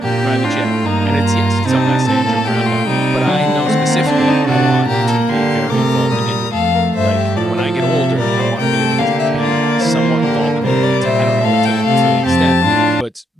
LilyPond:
<<
  \new Staff \with { instrumentName = "Violin" } { \time 4/4 \key g \minor \tempo 4 = 74 g''4 bes''4 a''4 g''4 | fis''4 a''8 a''8 bes''8 c'''8 d'''8 ees'''8 | \key f \major f''8 e''8 d''16 c''16 e''8 d''8 g''8 f''16 e''16 d''8 | c''8 bes'8 c''16 d''16 e''8 f''16 g''16 f''8 a''4 | }
  \new Staff \with { instrumentName = "Violin" } { \time 4/4 \key g \minor g'8 f'8 ees'16 d'16 f'8 ees'8 a'8 g'16 f'16 ees'8 | d'8 c'8 d'16 ees'16 fis'8 g'16 a'16 g'8 bes'4 | \key f \major a'16 bes'16 c''16 g'16 a'4 bes'16 c''16 bes'16 a'16 g'8 f'8 | e'16 f'16 g'16 a'16 bes'8 c''8 a'4 g'8 f'8 | }
  \new Staff \with { instrumentName = "Viola" } { \time 4/4 \key g \minor bes16 c'16 d'16 a16 bes4 c'16 d'16 c'16 bes16 a8 g8 | fis16 g16 a16 bes16 c'8 d'8 bes4 a8 g8 | \key f \major a4 f4 g8 a8 bes4~ | bes4 g4 a4 c'8 d'8 | }
  \new Staff \with { instrumentName = "Cello" } { \clef bass \time 4/4 \key g \minor bes,8 a,8 g,4 c8 a,8 bes,8 c8 | d8 ees8 d8 c8 bes,8 d8 c8 bes,8 | \key f \major f,8 g,8 a,8 c8 bes,8 c8 d4 | e8 d8 c8 bes,8 a,8 c8 f,8 a,8 | }
>>